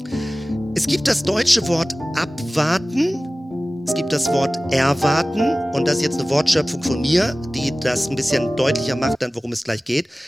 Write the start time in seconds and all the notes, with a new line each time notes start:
Already playing: D3 G3 B3 B4 D5
0.12 D2
0.49 A2
0.87 D3
1.24 F2
1.62 C3 F5
2.00 D#3 A5
2.38 A#2
2.76 F3
3.13 C4
3.51 F3
3.88 C4 G4 D#5
4.26 F3 A4 F5
4.64 F2
5.01 F3 A#4 G5
5.39 C4 A4 F5
5.76 F3 F4 A#4
6.13 C4
6.49 F3
6.85 D#2
7.21 A#2
7.58 D#3
7.95 G3
8.30 D#3 F4 D5
8.67 A#2 G4 D#5
9.03 D2 A4 F5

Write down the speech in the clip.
Es gibt das deutsche Wort abwarten, es gibt das Wort erwarten und das ist jetzt eine Wortschöpfung von mir, die das ein bisschen deutlicher macht, dann worum es gleich geht.